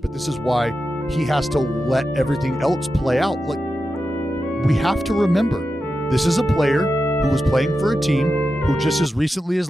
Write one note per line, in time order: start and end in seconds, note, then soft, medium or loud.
0.02 2.94 D2 medium
0.02 2.94 F3 medium
0.02 3.01 D4 medium
0.02 2.94 F4 medium
0.02 1.03 A4 medium
1.01 1.53 C5 medium
1.51 2.27 D5 medium
2.26 2.51 A#4 medium
2.50 2.97 A4 medium
2.98 5.77 E2 medium
2.98 6.92 G3 medium
2.98 5.83 C#4 medium
2.98 5.77 E4 medium
2.98 3.96 G4 medium
3.95 4.44 B4 medium
4.42 5.36 C#5 medium
5.35 5.83 B4 medium
5.81 9.06 D2 medium
5.81 9.06 D4 medium
5.81 8.45 A4 medium
5.81 6.77 A4 medium
6.75 7.25 E5 medium
7.22 8.57 F3 medium
7.22 7.99 D5 medium
8.16 8.64 C5 loud
8.61 9.06 G3 medium
8.61 9.06 G4 medium
8.61 9.06 A#4 medium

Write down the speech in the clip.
but this is why he has to let everything else play out like we have to remember this is a player who was playing for a team who just as recently as